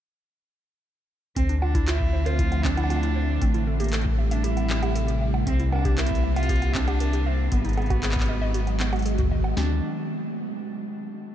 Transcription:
1.36 D2 D3 F3 A3 C4 E5, kick, closed hi-hat
1.49 D4, closed hi-hat
1.62 D4 F4, high bongo
1.75 E4, kick, closed hi-hat
1.88 E4 F4, clap, closed hi-hat
2.00 kick
2.13 C5
2.26 F4 C5, closed hi-hat, high bongo
2.39 E4, kick, closed hi-hat
2.52 closed hi-hat, high bongo
2.64 C4 D4, kick, clap
2.77 E4, closed hi-hat, high bongo
2.84 high bongo
2.90 F4, closed hi-hat, high bongo
2.97 high bongo
3.03 E4, closed hi-hat
3.16 C5
3.41 A1 C3 G3 A3 C4 G4, kick, closed hi-hat
3.54 E4, closed hi-hat
3.67 A4
3.80 A#3 G4, closed hi-hat
3.84 closed hi-hat
3.89 closed hi-hat
3.93 A3 A4, clap, closed hi-hat
4.01 closed hi-hat
4.06 kick
4.18 E5
4.31 D4 E5, closed hi-hat
4.44 E4 G4, closed hi-hat
4.57 closed hi-hat, high bongo
4.70 C4, clap
4.83 G4, closed hi-hat, high bongo
4.95 A4, closed hi-hat
5.08 G4, closed hi-hat
5.21 E5
5.34 high bongo
5.47 C2 A#3 C4, kick, closed hi-hat
5.60 E4, closed hi-hat
5.72 D4 A#4, high bongo
5.76 high bongo
5.79 high bongo
5.82 closed hi-hat, high bongo
5.85 G4, kick, high bongo
5.92 high bongo
5.95 E4 A#4, clap, closed hi-hat, high bongo
6.06 closed hi-hat
6.11 kick
6.15 closed hi-hat
6.24 E5
6.36 F4 E5, closed hi-hat, high bongo
6.43 closed hi-hat
6.49 G4, kick, closed hi-hat
6.56 closed hi-hat
6.62 closed hi-hat, high bongo
6.75 C4 D4, kick, clap
6.88 G4, closed hi-hat, high bongo
7.00 A#4, closed hi-hat
7.13 G4, closed hi-hat
7.26 C4 E5
7.52 G#1 D#3 F#3 G#3 B3 F#4, kick, closed hi-hat
7.65 D#4, closed hi-hat
7.69 closed hi-hat
7.73 closed hi-hat
7.77 G#4, closed hi-hat, high bongo
7.82 closed hi-hat
7.86 closed hi-hat
7.90 F#4, kick, closed hi-hat, high bongo
8.03 G#4, clap, closed hi-hat
8.12 clap
8.16 kick, closed hi-hat
8.19 clap, closed hi-hat
8.22 closed hi-hat
8.26 D#5, closed hi-hat
8.42 D#5
8.54 F#4, closed hi-hat
8.67 closed hi-hat, high bongo
8.80 B3, clap
8.93 F#4, closed hi-hat, high bongo
8.96 closed hi-hat
8.99 closed hi-hat
9.02 closed hi-hat
9.06 G#4, closed hi-hat
9.18 F#4, kick, closed hi-hat
9.23 kick
9.27 kick
9.31 D#5, kick
9.36 kick
9.40 kick
9.44 high bongo
9.57 D2 C4 D4, snare

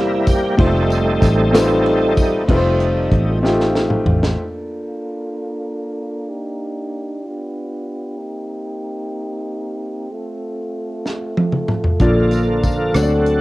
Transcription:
Already playing: E2 C3 G3 A#3 C4 E4 G4 C5
0.27 G4, kick, ride, tambourine
0.57 F1 G3 A3 C4 D#4 F4 C5, kick, ride
0.61 A4
0.90 ride, tambourine
1.22 A1, kick, snare, ride, tambourine
1.53 A3 C4 D#4 F4 B4, snare, ride, tambourine
1.60 C5
1.86 ride
2.17 kick, ride, tambourine
2.48 F1 G3 A3 C4 D#4 F4 A4 B4, kick, crash
2.56 C5
2.80 closed hi-hat
3.11 A1, kick, closed hi-hat
3.43 A3 C4 D#4 F4 G4, snare
3.60 snare
3.75 snare
3.90 mid tom
4.05 A1, floor tom
4.23 snare
4.38 A#3 D4 F4 A4
6.29 D#4 G4
7.25 B3 F4 G4
8.17 A#3 C4 D#4
10.10 A3 F4 A4
11.06 snare
11.37 high tom
11.52 mid tom
11.68 mid tom
11.84 floor tom
11.99 A#1 A#2 D3 F3 A#3 D4 F4 A4 D5, kick, closed hi-hat
12.31 closed hi-hat, tambourine
12.63 kick, closed hi-hat, tambourine
12.94 D2 D3 F#3 C4 D4 F#4 A4 C#5, cross-stick, closed hi-hat, tambourine
13.03 D5
13.26 closed hi-hat

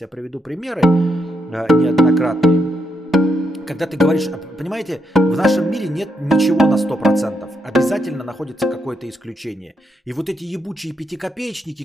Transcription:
0.83 F3 C4 D#4 A4
1.69 F3 C4 D#4 A4
1.98 F3 C4 D#4 A4
2.43 F3 C4 D#4 A4
3.14 F#3 C#4 D#4 A#4
4.00 F#3 C#4 D#4 A#4
5.16 F#3 C#4 D#4 A#4
5.44 G#3 C4 D#4 C5
6.31 G#3 C4 D#4 C5
6.60 G#3 C4 D#4 C5
7.05 G#3 C4 D#4 C5
7.75 A#3 C4 F4 C5
8.62 A#3 C4 F4 C5
9.77 A#3 C4 F4 C5

